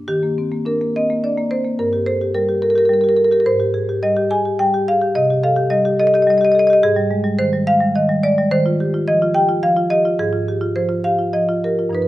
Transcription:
0.08 D#3 G4
0.23 A#3
0.38 C4
0.52 A#3
0.65 D4 A#4
0.81 A#3
0.96 C4 D#5
1.10 A#3
1.24 D4 D5
1.38 A#3
1.51 C4 C5
1.64 A#3
1.79 G2 A#4
1.93 G4
2.06 A4 C5
2.21 G4
2.35 G3 A#4
2.49 G4
2.62 A4 A#4
2.70 A#4
2.76 G4 A#4
2.85 G3 A#4
2.93 A#4
3.01 G4 A#4
3.09 A#4
3.17 A4 A#4
3.25 A#4
3.31 G4 A#4
3.40 A#4
3.46 G#2 C5
3.60 G4
3.74 G#4
3.89 G4
4.03 G3 D#5
4.17 G4
4.30 G#4 G#5
4.45 G4
4.59 G3 G5
4.74 G4
4.88 G#4 F5
5.01 G4
5.15 C3 D#5
5.30 G4
5.43 A4 F5
5.56 G4
5.70 G3 D#5
5.85 G4
6.00 A4 D#5
6.07 D#5
6.14 G4 D#5
6.22 D#5
6.27 G3 D#5
6.38 G4 D#5
6.45 D#5
6.52 A4 D#5
6.59 D#5
6.67 G4 D#5
6.73 D#5
6.83 G#2 G#4
6.97 G3
7.11 G#3
7.24 G3
7.39 D#3 C5
7.53 G3
7.67 G#3 F5
7.81 G3
7.96 D#3 D#5
8.09 G3
8.23 G#3 D5
8.38 G3
8.51 D#3 C5
8.66 F4
8.80 G4
8.94 F4
9.08 F3 D#5
9.22 F4
9.34 G4 G5
9.49 F4
9.63 F3 F5
9.77 F4
9.90 G4 D#5
10.05 F4
10.19 G#2 G#4
10.33 F4
10.48 G4
10.61 F4
10.76 F3 C5
10.89 F4
11.04 G4 F5
11.19 F4
11.33 F3 D#5
11.49 F4
11.64 G4 A#4
11.79 F4
11.89 G2 F3 D#4
11.95 B4
12.02 B4

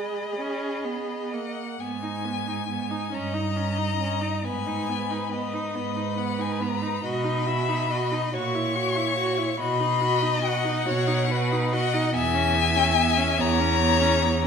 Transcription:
Already playing: G#3 G#4 D#5 B5
0.36 C#4
0.85 B3
1.33 A#3 F#5
1.80 G#2 B3 G#5
2.03 D#4
2.25 B3
2.47 D#4
2.69 B3
2.91 D#4
3.12 G2 C#4 D#5 A#5
3.34 D#4
3.56 C#4
3.78 D#4
3.99 C#4
4.22 D#4
4.44 G#2 B3 B4 G#5
4.67 D#4
4.89 B3
5.11 D#4
5.32 B3 D#5
5.53 D#4
5.75 G#2 B3 B4
5.96 D#4
6.18 B3 F#5
6.39 D#4 G#5
6.61 B3 A#5
6.82 D#4
7.04 B2 F#4 D#5 B5
7.25 D#4
7.46 F#4 E5
7.69 D#4
7.90 F#4 D#5
8.12 D#4
8.33 A#2 F#4 C#5 C#6
8.55 E4
8.75 F#4
8.96 E4
9.17 F#4
9.37 E4
9.59 B2 F#4 D#5 B5
9.79 D#4
10.01 F#4
10.22 D#4
10.43 F#4 F#5
10.65 D#4
10.86 B2 F#4 C#5
11.07 D#4
11.30 F#4 B4
11.52 D#4
11.73 F#4 D#5 F#5
11.94 D#4
12.14 E2 B3 E5 G#5
12.35 C#4
12.55 B3
12.76 C#4
12.97 B3
13.17 C#4
13.38 E2 B3 C#5 A#5
13.60 C#4
13.80 B3
14.01 C#4
14.22 B3
14.43 C#4

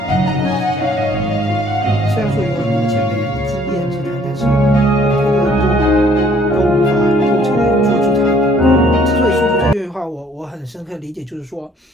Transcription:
Already playing: F#2 C#4
0.00 D#4
0.05 F#2 A#4 D#5
0.09 F#1 F#5
0.26 A#5
0.43 C#4 D#4 G#5
0.61 F#5
0.80 C#4 D#4 C#5 F5
0.96 G#2 D#5
1.01 C#4
1.05 F4
1.10 G#1 G#2 G#4 F5
1.14 C#5
1.31 D#5
1.48 C#4 F4 F5
1.67 G#2 F#5
1.72 C4
1.76 F#4
1.81 G#4
1.85 G#1 G#2 C4 F#4 D#5 F5
2.02 C#3 D#5
2.07 C#4
2.12 F4
2.16 G#4
2.20 C#2 C#3 C#5 F5
2.57 A#2 C#4 F4
2.95 G#2 C#4 F4
3.31 C#2 C#3
3.67 F3 C#4 F4
4.04 C#4 F4
4.23 C#3
4.39 C#2 C#3 G#3 A#3 C#5 F5 G#5
4.56 G#3
4.75 G#4 C#5 D#5 F5 G#5
4.94 F4
5.11 G#4 C#5 F5 G#5
5.29 G#4
5.38 F4
5.45 C2 C3 D#4 D#5 F#5
5.62 G#3 F#4
5.79 D#4 G#4 C5 D#5 F#5 G#5
5.99 F#4
6.16 F4 G#4 D#5 F#5 G#5
6.34 D#4 G#4
6.50 C#2 C#3 G#3 C#4 F4 F5 G#5
6.68 G#3 F4
6.85 D#4 G#4 F5 G#5
7.04 F4
7.20 C#4 F5 G#5
7.37 C4 G#4
7.54 C#2 C#3 A#3 A#4
7.71 G#3
7.89 C#4 G#4 F5 G#5
8.08 F4
8.25 F5 G#5
8.43 G#4
8.58 D#2 D#3 F#3 C4 F#4 D#5 F#5 A#5
8.76 F#3 A#3
8.93 A#4 D#5 F#5
9.11 F#4
9.28 A#4 D#5 F#5
9.46 F#4
9.54 F#4
9.60 D2 D3 A#3 F4 D5 G#5

